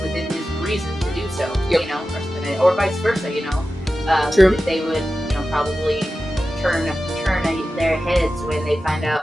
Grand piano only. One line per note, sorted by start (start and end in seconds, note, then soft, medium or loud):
0.00 1.03 G3 medium
0.00 1.04 A#3 medium
0.00 1.04 D#4 medium
0.00 1.01 F4 medium
0.00 1.02 G4 medium
0.00 1.03 A#4 medium
1.01 1.30 C4 medium
1.01 1.31 F4 medium
1.01 1.31 G4 medium
1.01 1.31 A4 medium
1.37 1.51 C4 medium
1.37 1.52 F4 medium
1.37 1.52 G4 medium
1.37 1.52 A4 medium
1.54 2.71 C4 medium
1.54 2.72 F4 medium
1.54 2.72 G4 medium
1.54 2.72 A4 medium
3.86 4.90 G2 medium
3.86 4.16 A#3 medium
3.86 4.16 D#4 medium
3.86 4.16 G4 medium
3.86 4.17 A#4 medium
4.22 4.81 A#3 medium
4.22 4.81 D#4 medium
4.22 4.81 G4 medium
4.22 4.82 A#4 medium
4.94 6.11 A#3 medium
4.94 6.11 D#4 medium
4.94 6.11 G4 medium
4.94 6.11 A#4 medium
6.37 6.95 A#3 medium
6.37 6.96 D4 medium
6.37 6.96 F4 medium
6.37 6.96 A#4 medium
7.08 7.23 A#3 medium
7.08 7.23 D4 medium
7.08 7.23 F4 medium
7.08 7.24 A#4 medium
7.26 8.43 A#3 medium
7.26 8.43 D4 medium
7.26 8.43 F4 medium
7.26 8.43 A#4 loud